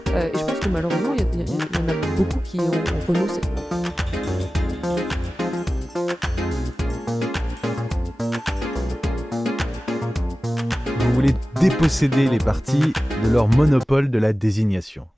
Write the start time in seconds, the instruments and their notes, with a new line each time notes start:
0.06 analog synth bass D#2, synth stab A#3 C#4 D#4 G4 A#4, kick, closed hi-hat, shaker
0.20 shaker
0.34 analog synth bass D#3, open hi-hat, shaker
0.48 synth stab A#3 C#4 D#4 G4 C#5, shaker
0.63 analog synth bass D#2, kick, clap, closed hi-hat, shaker
0.76 shaker
0.90 analog synth bass D#3, synth stab A#3 C#4 D#4 G4 A#4, open hi-hat, shaker
1.04 analog synth bass D#3, shaker
1.18 analog synth bass A#1, kick, closed hi-hat, shaker
1.33 shaker
1.47 analog synth bass D#3, open hi-hat, shaker
1.61 clap, shaker
1.75 analog synth bass D#2, kick, clap, closed hi-hat, shaker
1.88 synth stab A#3 C#4 D#4 G4 A#4, shaker
2.02 analog synth bass F2, synth stab G#3 C4 D#4 F4 G#4, open hi-hat, shaker
2.16 shaker
2.31 kick, closed hi-hat, shaker
2.45 shaker
2.59 analog synth bass F3, open hi-hat, shaker
2.72 synth stab G#3 C4 D#4 F4 G#4, shaker
2.87 analog synth bass F2, kick, clap, closed hi-hat, shaker
3.01 shaker
3.14 analog synth bass F3, synth stab G#3 C4 D#4 F4 A#4, open hi-hat, shaker
3.29 analog synth bass F3, shaker
3.43 analog synth bass C2, kick, closed hi-hat, shaker
3.57 shaker
3.71 analog synth bass F3, open hi-hat, shaker
3.85 clap, shaker
3.99 analog synth bass F2, kick, clap, closed hi-hat, shaker
4.13 synth stab G#3 C4 D#4 F4 G#4, shaker
4.27 analog synth bass F#2, open hi-hat, shaker
4.41 shaker
4.55 analog synth bass F2, synth stab G#3 C4 D#4 F4 G#4, kick, closed hi-hat, shaker
4.69 shaker
4.83 analog synth bass F3, open hi-hat, shaker
4.97 synth stab G#3 C4 D#4 F4 G#4, shaker
5.11 analog synth bass F2, kick, clap, closed hi-hat, shaker
5.25 shaker
5.39 analog synth bass F3, synth stab G#3 C4 D#4 F4 G#4, open hi-hat, shaker
5.53 analog synth bass F3, shaker
5.67 analog synth bass C2, kick, closed hi-hat, shaker
5.81 shaker
5.95 analog synth bass F3, open hi-hat, shaker
6.09 clap, shaker
6.23 analog synth bass F2, kick, clap, closed hi-hat, shaker
6.37 synth stab G#3 C4 D#4 F4 G#4, shaker
6.51 analog synth bass B1, open hi-hat, shaker
6.65 shaker
6.79 analog synth bass A#1, synth stab G#3 A#3 C#4 F4 G#4, kick, closed hi-hat, shaker
6.93 shaker
7.07 analog synth bass A#2, open hi-hat, shaker
7.21 synth stab G#3 A#3 C#4 F4 G#4, shaker
7.35 analog synth bass A#1, kick, clap, closed hi-hat, shaker
7.49 shaker
7.63 analog synth bass A#2, synth stab G#3 A#3 C#4 F4 G#4, open hi-hat, shaker
7.77 analog synth bass A#2, shaker
7.91 analog synth bass F2, kick, closed hi-hat, shaker
8.05 shaker
8.20 analog synth bass A#2, open hi-hat, shaker
8.33 clap, shaker
8.47 analog synth bass G2, kick, clap, closed hi-hat, shaker
8.61 synth stab G#3 A#3 C#4 F4 G#4, shaker
8.75 analog synth bass B1, open hi-hat, shaker
8.89 shaker
9.03 analog synth bass A#1, synth stab G#3 A#3 C#4 F4 G#4, kick, closed hi-hat, shaker
9.18 shaker
9.32 analog synth bass A#2, open hi-hat, shaker
9.45 synth stab G#3 A#3 C#4 F4 G#4, shaker
9.60 analog synth bass A#1, kick, clap, closed hi-hat, shaker
9.74 shaker
9.88 analog synth bass A#2, synth stab G#3 A#3 C#4 F4 G#4, open hi-hat, shaker
10.02 analog synth bass A#2, shaker
10.16 analog synth bass F2, kick, closed hi-hat, shaker
10.30 shaker
10.44 analog synth bass A#2, open hi-hat, shaker
10.58 clap, shaker
10.72 analog synth bass A#1, kick, clap, closed hi-hat, shaker
10.86 synth stab G#3 A#3 C#4 F4 G#4, shaker
11.00 analog synth bass C2, synth stab G#3 C4 D#4 F4 G#4, open hi-hat, shaker
11.14 shaker
11.28 kick, closed hi-hat, shaker
11.42 shaker
11.56 analog synth bass C3, open hi-hat, shaker
11.70 synth stab G#3 C4 D#4 F4 G#4, shaker
11.84 analog synth bass C2, kick, clap, closed hi-hat, shaker
11.98 shaker
12.12 analog synth bass C3, synth stab G#3 C4 D#4 F4 G#4, open hi-hat, shaker
12.26 analog synth bass C3, shaker
12.40 analog synth bass D#2, kick, closed hi-hat, shaker
12.54 shaker
12.68 analog synth bass C3, open hi-hat, shaker
12.82 clap, shaker
12.96 analog synth bass C2, kick, clap, closed hi-hat, shaker
13.10 synth stab G#3 C4 D#4 F4 G#4, shaker
13.24 analog synth bass C#2, open hi-hat, shaker
13.38 shaker
13.52 analog synth bass C2, synth stab G#3 C4 D#4 F4 G#4, kick, closed hi-hat, shaker
13.66 shaker
13.80 analog synth bass C3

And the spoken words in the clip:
et je pense que malheureusement, il y, en a beaucoup qui ont renoncé. vous voulez déposséder les partis de leur monopole de la désignation.